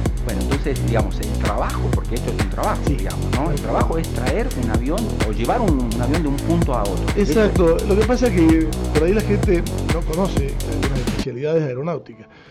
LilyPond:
<<
  \new Staff \with { instrumentName = "Detuned saw bass" } { \clef bass \time 4/4 \key b \mixolydian \tempo 4 = 128 b,,1 | fis,,1 | e,,1 | a,,1 |
b,,1 | fis,,1 | }
  \new DrumStaff \with { instrumentName = "Drums" } \drummode { \time 4/4 <hh bd>16 hh16 <hho cymr>16 hho16 <hc hh bd>16 hh16 <hho cymr>16 hh16 <hh bd>16 hh16 <hho cymr>16 hh16 <hc hh bd>16 hh16 <hho cymr>8 | <hh bd>16 hh16 <hho cymr>16 hh16 <hc hh bd>16 hh16 <hho cymr>16 hh16 <hh bd>16 hho16 <hho cymr>16 hh16 <hc hh bd>16 hh16 <hho cymr>8 | <hh bd>16 hh16 <hho cymr>16 hho16 <hc hh bd>16 hh16 <hho cymr>16 hh16 <hh bd>16 hh16 <hho cymr>16 hh16 <hc hh bd>16 hh16 <hho cymr>8 | <hh bd>16 hh16 <hho cymr>16 hh16 <hc hh bd>16 hh16 <hho cymr>16 hh16 <hh bd>16 hh16 <hho cymr>16 hh16 <hc hh bd>16 hh16 <hho cymr>8 |
<hh bd>16 hh16 <hho cymr>16 hho16 <hc hh bd>16 hh16 <hho cymr>16 hh16 <hh bd>16 hh16 <hho cymr>16 hh16 <hc hh bd>16 hh16 <hho cymr>8 | <hh bd>16 hh16 <hho cymr>16 hh16 <hc hh bd>16 hh16 <hho cymr>16 hh16 <hh bd>16 hho16 <hho cymr>16 hh16 <hc hh bd sn>16 <hh sn>16 <hho cymr sn>16 <hh sn>16 | }
>>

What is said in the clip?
Bueno, entonces, digamos, el trabajo, porque esto es un trabajo, digamos, ¿no? El trabajo es traer un avión o llevar un, avión de un punto a otro. Exacto. Lo que pasa es que por ahí la gente no conoce algunas especialidades aeronáuticas.